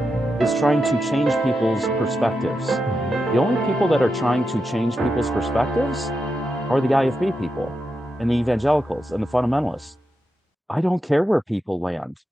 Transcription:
Already playing: D3 A#3 C4 D4 C5 D5
0.13 A#1
0.41 C3 E3 A3 D4 E4 E5
0.83 E4 E5
1.26 C4 C5
1.83 A3 A4
2.68 G3 A3 C4 F4 C5
3.12 C4 C5
3.27 A3 A4
3.56 A3 A4
4.97 D2 D3 A3 D4 F4
5.02 A4

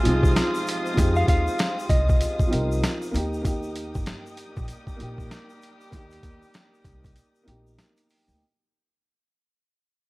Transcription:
Already playing: C3 F3 G#3 C4 D#4 F4 G4 G#4 C5 F5 G#5 D#6
0.03 C2 F3 C4 D#4 F4, closed hi-hat
0.08 G#4
0.23 kick, shaker
0.36 snare, closed hi-hat, shaker
0.55 shaker
0.67 closed hi-hat, shaker
0.86 shaker
0.94 F2 F3 C4 D#4 G4, kick, shaker
0.98 G#4, closed hi-hat
1.16 F5, shaker
1.28 D#2 F5, kick, closed hi-hat, shaker
1.47 shaker
1.59 snare, closed hi-hat, shaker
1.79 shaker
1.90 C2 D#5, kick, closed hi-hat, shaker
2.09 kick, shaker
2.21 closed hi-hat, shaker
2.39 kick, shaker
2.47 F3 C4 D#4 G4
2.52 C2 A#4, closed hi-hat
2.72 shaker
2.84 snare, closed hi-hat, shaker
3.02 shaker
3.12 D#2 A#3 D#4 A#4 G5 D#6, shaker
3.16 G4, closed hi-hat
3.33 shaker
3.42 A#3 D#4, kick, closed hi-hat, shaker
3.47 G4
3.63 shaker
3.76 closed hi-hat, shaker
3.95 G1, kick, shaker
4.06 snare, closed hi-hat, shaker
4.26 shaker
4.37 D#3 G3 A#3 G4, closed hi-hat, shaker
4.57 A#1, kick, shaker
4.68 closed hi-hat, shaker
4.87 kick, shaker
4.96 A#1 A#3 D#4, closed hi-hat
5.01 G4
5.18 kick, shaker
5.31 snare, closed hi-hat, shaker
5.50 shaker
5.62 closed hi-hat, shaker
5.81 shaker
5.90 D#2 A#3 D#4, kick, closed hi-hat, shaker
5.95 G4
6.11 closed hi-hat, shaker
6.23 D#2, kick, closed hi-hat, shaker
6.42 shaker
6.54 snare, closed hi-hat, shaker
6.74 shaker
6.85 C2, kick, closed hi-hat, shaker
7.04 kick, closed hi-hat, shaker
7.16 closed hi-hat, shaker
7.35 shaker
7.43 A#3 D#4
7.48 A#1 G4, closed hi-hat
7.67 shaker
7.79 snare, closed hi-hat, shaker
7.97 closed hi-hat, shaker
8.09 open hi-hat, shaker
8.28 D2, shaker

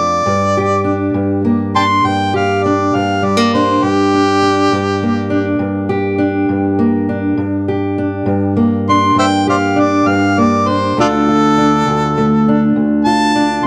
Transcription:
Already playing: F2 A3 D4 F4 D5
0.26 G2
0.57 G4
0.84 D4
1.14 G2
1.45 A#3
1.76 D4 G5 A5 C6
2.04 G2 G5
2.34 G4 F5
2.64 D4 D5
2.95 G2 F5
3.22 G3 D5
3.37 A#3
3.54 D4 C5
3.83 G2 G4
4.14 D4
4.42 D4
4.72 G2
5.03 A#3
5.30 D4
5.59 G2
5.89 G4
6.18 D4
6.49 G2
6.79 A#3
7.09 D4
7.37 G2
7.68 G4
7.98 D4
8.26 G2
8.57 A#3
8.89 D4 C6
9.15 G2 C5 E5 G5
9.47 G4 C5 D5 F5
9.76 D4 D5
10.06 G2 F5
10.38 A#3 D5
10.67 D4 C5
10.97 D2 D3 A3 D4 F4 A4
11.28 F4
11.58 D4
11.87 D2
12.18 A3
12.48 D4
12.76 D2
13.05 F4 A5
13.35 D4

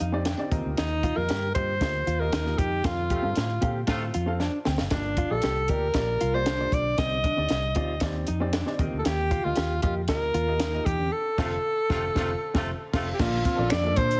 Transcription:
0.00 F2 D#4 F5, closed hi-hat
0.12 C4 D#4 G4 D5
0.25 D4 G5, snare, closed hi-hat
0.38 C4 D#4 G4 D5
0.50 D#2 D#3 A#3 C4 F4 G4 D#5 A#5, kick, closed hi-hat
0.65 D2
0.77 D#2 D#4, snare, closed hi-hat
1.03 F4, kick, closed hi-hat
1.15 F2 A#3 F4 G4 A#4 D#5
1.29 G2 G4, snare, closed hi-hat
1.54 G2 A#3 F4 G4 C5 D#5, kick, closed hi-hat
1.80 D2 A#3 F4 G4 D#5, kick, snare, closed hi-hat
2.07 D#2 F4, closed hi-hat
2.20 A#3 F4 G4 A#4 D#5
2.33 D#2 D#4, snare, closed hi-hat
2.44 A#3 F4 G4 D#5, snare
2.58 F2 G4, kick, closed hi-hat
2.84 F2 C4 F4 A4 F5, kick, snare, closed hi-hat
3.10 C3 A3 F4 G4, kick, closed hi-hat
3.22 G2 C4 F4 A4 F5
3.35 A2, snare, closed hi-hat
3.61 A#2 C4 F4 G4 A4 F5, kick, closed hi-hat
3.87 A2 C3 A3 C4 F4 A4 F5, kick, snare, closed hi-hat
4.14 F2 F4, closed hi-hat
4.26 C4 F4 A4 F5
4.40 D4 C5 A5, snare
4.65 D2 C4 G5, snare
4.78 F#1 A4 F5, snare
4.90 G2 A#3 D4 F4 G4 D5, kick, snare, closed hi-hat
5.17 F4, kick, closed hi-hat
5.30 A#1 A#3 F4 G4 A4 D5
5.42 C2 G4, snare, closed hi-hat
5.68 D2 A#3 F4 G4 A#4 D5, kick, closed hi-hat
5.94 A#1 A#3 F4 G4 D5, kick, snare, closed hi-hat
6.21 C2 F4, closed hi-hat
6.33 A#3 F4 G4 C5 D5
6.46 D4, snare, closed hi-hat
6.59 A#3 F4 G4 D5
6.72 B1 D5, kick, closed hi-hat
6.98 C2 C3 C4 D#4 G4 D5 D#5, kick, snare, closed hi-hat
7.24 D4, kick, closed hi-hat
7.37 D2 C4 D#4 G4 D5
7.49 C2, snare, closed hi-hat
7.75 D2 C4 D#4 F4 G4 D5, kick, closed hi-hat
8.00 D#2 C4 D#4 G4 D5, kick, snare, closed hi-hat
8.27 F2 D#4, closed hi-hat
8.40 C4 D#4 G4 D5
8.53 D4, snare, closed hi-hat
8.66 C4 D#4 G4 D5, snare
8.79 D#2 D#3 A#3 C4 F4 G4 D#5, kick, closed hi-hat
8.93 D2
8.98 A4
9.05 D#2 G4, snare, closed hi-hat
9.31 F4, kick, closed hi-hat
9.44 D2 A#3 F4 G4 D#5
9.55 D#2 G4, snare, closed hi-hat
9.82 F2 A#3 F4 G4 D#5, kick, closed hi-hat
10.08 D2 A#3 F4 G4 A#4 D#5, kick, snare, closed hi-hat
10.34 D#2 F4, closed hi-hat
10.47 A#3 F4 G4 D#5
10.60 D#4, snare, closed hi-hat
10.73 A#3 F4 G4 D#5
10.86 E2 G4, kick, closed hi-hat
11.12 A4
11.38 F1 C3 A3 C4 F4 A4 F5, kick, snare, crash
11.90 F1 C3 A3 C4 F4 A4 F5, kick, snare
12.15 F1 C3 A3 C4 F4 A4 F5, kick, snare
12.54 F1 C3 A3 C4 F4 A4, kick, snare
12.93 F1 C3 A3 C4 F4 A4 F5, kick, snare, crash
13.14 G4
13.19 A#1 A#2 F3 A#3 D4 F4 A4 D5, kick, snare, crash
13.45 C4 F4, kick, closed hi-hat
13.57 A#1 A#3 D4 F4 A4 D5
13.70 F2 D4 D5, finger snap, snare, closed hi-hat
13.83 A#3 D4 F4 A4 D5
13.96 A#2 C5, kick, closed hi-hat
14.11 closed hi-hat

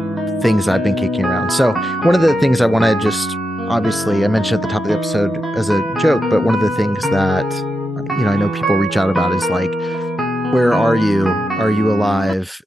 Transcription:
Already playing: G#2 E3 C#4 E4 F#4
0.17 D#4
0.44 E4
0.70 B2 D#4
0.98 B3
1.24 G#4
1.49 E4
1.75 F#2 F#4
2.01 F#3 G#4
2.28 A#4
2.80 F#2 G#4
3.06 F#4
3.58 A#3
3.84 C#3 E4
4.10 F#3
4.37 D#4
4.64 E4
4.89 E3 D#4
5.43 E4
5.70 B4
5.95 B2 G#4
6.22 B3 A#4
6.50 B4
6.77 B3
7.03 C#3 A#4
7.29 G#4
8.10 C#3 F#4
8.37 E3
8.63 C#5
8.90 G#4
9.15 E3 B3 E4 B4
9.42 A#4
9.94 E4
10.19 B2 G#4
10.45 B3
10.71 D#3 B4
10.97 E3
11.24 F#2 G#4
11.50 F#4
11.77 C#4
12.03 C#4
12.28 F#2 E4

